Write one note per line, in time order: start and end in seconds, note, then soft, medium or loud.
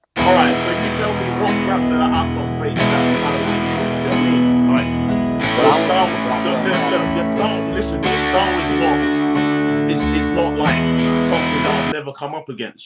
0.17 0.50 E2 medium
0.17 1.16 E2 medium
0.17 0.50 B2 medium
0.17 0.50 E3 medium
0.17 0.49 G#3 medium
0.17 0.48 B3 medium
0.17 0.48 E4 medium
0.49 0.81 E3 soft
0.49 0.82 G#3 soft
0.49 0.82 B3 medium
0.49 0.82 E4 medium
0.82 1.47 E3 medium
0.82 1.47 G#3 medium
0.82 1.46 B3 medium
0.82 1.48 E4 medium
1.46 2.13 E2 medium
1.46 2.13 B2 medium
1.46 2.13 E3 medium
1.46 2.13 G#3 medium
1.46 2.13 B3 medium
1.46 2.15 E4 medium
1.81 2.06 B1 medium
2.13 2.38 E2 medium
2.13 2.78 E3 medium
2.13 2.78 G#3 medium
2.13 2.78 B3 medium
2.13 2.80 E4 medium
2.47 2.71 E2 medium
2.78 3.12 E2 medium
2.78 3.77 E2 medium
2.78 3.12 B2 medium
2.78 3.12 E3 medium
2.78 3.12 G#3 medium
2.78 3.11 B3 medium
2.78 3.10 E4 medium
3.11 3.44 E3 soft
3.11 3.45 G#3 soft
3.11 3.45 B3 medium
3.11 3.45 E4 medium
3.45 3.78 E3 soft
3.45 3.78 G#3 medium
3.45 3.78 B3 medium
3.45 3.76 E4 medium
3.77 4.10 E3 soft
3.77 4.10 G#3 soft
3.77 4.10 B3 soft
3.77 4.10 E4 soft
4.11 4.76 E2 medium
4.11 4.76 B2 medium
4.11 4.75 E3 medium
4.11 4.75 G#3 medium
4.11 4.76 B3 medium
4.11 4.77 E4 medium
4.43 4.68 B1 medium
4.76 5.01 E2 loud
4.76 5.09 E3 medium
4.76 5.09 G#3 medium
4.76 5.08 B3 medium
4.76 5.07 E4 medium
5.08 5.33 B1 medium
5.08 5.40 E3 soft
5.08 5.42 G#3 soft
5.08 5.42 B3 medium
5.08 5.41 E4 soft
5.41 6.40 A1 medium
5.41 5.74 A2 medium
5.41 5.74 E3 medium
5.41 5.75 A3 medium
5.41 5.74 C#4 medium
5.41 5.73 E4 medium
5.74 6.06 A3 soft
5.74 6.07 C#4 medium
5.74 6.07 E4 soft
6.06 6.72 E3 medium
6.06 6.73 A3 medium
6.06 6.73 C#4 medium
6.06 6.73 E4 medium
6.72 7.38 A2 medium
6.72 7.34 E3 medium
6.72 7.36 A3 medium
6.72 7.36 C#4 medium
6.72 7.38 E4 medium
7.06 7.30 E2 medium
7.36 7.63 A1 loud
7.36 8.02 E3 medium
7.36 8.03 A3 medium
7.36 8.03 C#4 medium
7.36 8.04 E4 medium
7.71 7.95 C#2 medium
8.03 9.02 D2 medium
8.03 8.36 D3 medium
8.03 8.36 A3 medium
8.03 8.35 D4 medium
8.03 8.34 F#4 medium
8.36 8.68 A3 soft
8.36 8.69 D4 medium
8.36 8.69 F#4 medium
8.68 9.01 D3 medium
8.68 9.02 A3 medium
8.68 9.02 D4 medium
8.68 9.01 F#4 medium
9.02 9.34 A3 soft
9.02 9.35 D4 soft
9.02 9.35 F#4 medium
9.35 9.98 D3 medium
9.35 9.99 A3 medium
9.35 10.00 D4 medium
9.35 10.01 F#4 medium
9.68 9.93 A1 medium
9.99 10.25 D2 loud
9.99 10.65 D3 medium
9.99 10.66 A3 medium
9.99 10.66 D4 medium
9.99 10.67 F#4 medium
10.34 10.58 D2 medium
10.66 11.31 E2 medium
10.66 11.64 E2 medium
10.66 11.31 B2 medium
10.66 11.31 E3 medium
10.66 11.31 G#3 medium
10.66 11.32 B3 medium
10.66 11.33 E4 medium
10.98 11.92 G#3 medium
11.32 11.64 E3 medium
11.32 11.64 G#3 medium
11.32 11.64 B3 medium
11.32 11.63 E4 medium
11.64 11.92 E3 soft
11.64 11.92 G#3 soft
11.64 11.92 B3 medium
11.64 11.92 E4 soft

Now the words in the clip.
all right. So you tell me what grappler that I've not faced. That's kind of like you. Do you know what I mean? Like, but your I'm not just a grappler. Look, look, look, your style. Listen, your style is not is is not like something that I've never come up against.